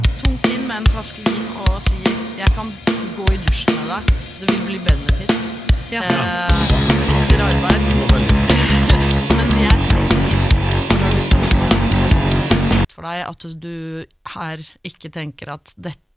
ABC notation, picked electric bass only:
X:1
M:4/4
L:1/8
Q:1/4=149
K:F#m
V:1 name="Picked electric bass" clef=bass
z8 | z8 | z8 | z8 |
C,, C,, C,, C,, C,,2 C,,2 | C,, C,, C,, C,, C,,2 C,, C,, | F,,, F,,, F,,, F,,, F,,,2 F,,,2 | F,,, F,,, F,,, F,,, F,,,2 F,,, F,,, |]